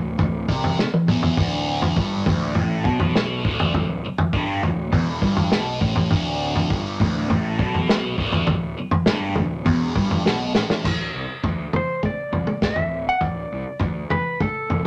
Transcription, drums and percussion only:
0.19 kick medium
0.19 floor tom medium
0.49 kick loud
0.64 floor tom medium
0.79 snare medium
0.94 high tom medium
1.08 mid tom medium
1.23 floor tom medium
1.37 kick loud
1.37 floor tom medium
1.82 floor tom medium
1.97 kick loud
2.26 kick loud
2.26 floor tom medium
2.55 floor tom medium
2.85 kick loud
3.00 floor tom medium
3.15 snare medium
3.45 kick medium
3.60 floor tom medium
3.74 kick medium
3.74 floor tom medium
4.18 floor tom medium
4.33 kick loud
4.63 floor tom medium
4.93 kick medium
4.93 floor tom medium
5.22 kick loud
5.37 floor tom medium
5.52 snare medium
5.81 kick loud
5.96 floor tom medium
6.11 kick loud
6.11 floor tom medium
6.56 floor tom medium
6.70 kick loud
7.00 kick loud
7.00 floor tom medium
7.30 floor tom medium
7.59 kick loud
7.75 floor tom medium
7.89 snare medium
8.18 kick medium
8.32 floor tom medium
8.47 kick medium
8.47 floor tom medium
8.91 floor tom loud
9.06 snare medium
9.36 floor tom medium
9.36 mid tom medium
9.66 kick loud
9.66 floor tom medium
9.96 kick loud
10.11 floor tom medium
10.26 snare medium
10.55 snare medium
10.70 snare medium
10.84 kick loud
10.84 floor tom medium
10.84 crash medium
11.44 kick loud
11.44 floor tom medium
11.73 floor tom medium
11.73 mid tom medium
12.03 kick medium
12.03 mid tom medium
12.33 floor tom medium
12.47 mid tom medium
12.62 kick loud
12.62 snare medium
12.76 floor tom medium
13.21 kick loud
13.21 floor tom medium
13.80 kick loud
13.80 floor tom medium
14.10 floor tom medium
14.10 mid tom medium
14.40 kick loud
14.40 mid tom medium
14.70 floor tom medium

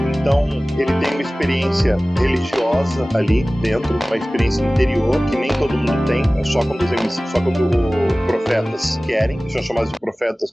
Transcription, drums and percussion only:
0.14 closed hi-hat medium
0.32 kick loud
0.32 closed hi-hat soft
0.51 closed hi-hat soft
0.69 closed hi-hat medium
0.88 closed hi-hat medium
1.06 clap loud
1.06 closed hi-hat medium
1.25 closed hi-hat soft
1.42 closed hi-hat medium
1.62 closed hi-hat medium
1.79 kick loud
1.79 closed hi-hat medium
1.99 closed hi-hat soft
2.17 kick medium
2.17 closed hi-hat medium
2.36 closed hi-hat medium
2.54 clap loud
2.54 closed hi-hat medium
2.73 closed hi-hat soft
2.91 closed hi-hat medium
3.10 closed hi-hat medium
3.28 kick loud
3.28 closed hi-hat soft
3.47 closed hi-hat soft
3.65 closed hi-hat medium
3.84 closed hi-hat medium
4.02 clap loud
4.02 closed hi-hat medium
4.21 closed hi-hat soft
4.39 kick loud
4.39 closed hi-hat medium
4.58 closed hi-hat medium
4.76 kick loud
4.76 closed hi-hat soft
4.95 closed hi-hat soft
5.13 closed hi-hat medium
5.32 closed hi-hat medium
5.50 clap loud
5.50 closed hi-hat medium
5.70 closed hi-hat soft
5.87 closed hi-hat medium
6.07 closed hi-hat medium
6.24 kick loud
6.24 closed hi-hat soft
6.44 closed hi-hat soft
6.61 closed hi-hat medium
6.81 closed hi-hat soft
6.99 clap loud
6.99 closed hi-hat medium
7.18 closed hi-hat soft
7.35 closed hi-hat medium
7.55 closed hi-hat medium
7.72 kick loud
7.72 closed hi-hat soft
7.92 closed hi-hat soft
8.10 kick medium
8.10 closed hi-hat medium
8.29 closed hi-hat soft
8.47 clap loud
8.47 closed hi-hat medium
8.66 closed hi-hat soft
8.84 closed hi-hat medium
9.03 closed hi-hat medium
9.21 kick loud
9.21 closed hi-hat medium
9.40 closed hi-hat soft
9.58 closed hi-hat medium
9.77 closed hi-hat medium

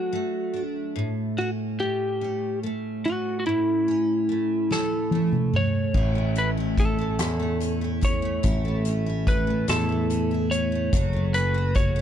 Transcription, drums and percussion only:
4.71 snare soft
5.11 high tom medium
5.32 mid tom medium
5.53 mid tom medium
5.94 kick medium
5.94 crash medium
6.35 closed hi-hat soft
6.78 kick medium
6.78 closed hi-hat soft
7.19 cross-stick medium
7.19 closed hi-hat medium
7.61 closed hi-hat soft
8.03 kick medium
8.03 closed hi-hat soft
8.43 kick medium
8.43 closed hi-hat medium
8.85 closed hi-hat soft
9.27 kick medium
9.27 cross-stick soft
9.27 closed hi-hat soft
9.68 cross-stick medium
9.68 closed hi-hat medium
10.10 closed hi-hat soft
10.52 closed hi-hat soft
10.93 kick loud
10.93 closed hi-hat medium
11.34 closed hi-hat soft
11.76 kick medium
11.76 closed hi-hat soft

